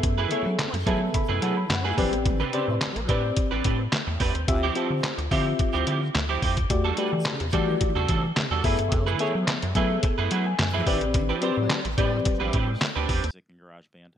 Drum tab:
HH |x-x-xxx-x-x-x-ox|x-x-xxx-x-x-x-ox|x-x-xxo-x-x-x-ox|x-x-xxx-x-x-x-ox|
CP |----x-------x---|----x-------x---|----x-------x---|----x-------x---|
SD |----o-------o---|----o-------o---|----o-------o---|----o-------o---|
BD |o-----o-o-----o-|o-----o-o-o---o-|o-----o-o-----oo|o-----o-o-o---o-|

HH |x-x-xxx-x-x-x-ox|x-x-xxx-x-x-x-ox|
CP |----x-------x---|----x-------x---|
SD |----o-------o---|----o-------o---|
BD |o-----o-o-----o-|o-----o-o-o---o-|